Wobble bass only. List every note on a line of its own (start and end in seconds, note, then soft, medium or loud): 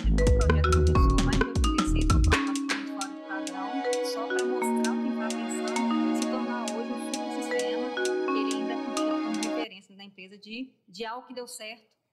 0.04 0.43 G#1 medium
0.41 0.70 D#2 loud
0.73 0.93 D#2 medium
0.95 1.29 D#1 loud
1.33 1.40 D#1 medium
1.87 2.09 D#1 medium
2.10 2.22 D#2 medium
2.24 2.31 D#2 medium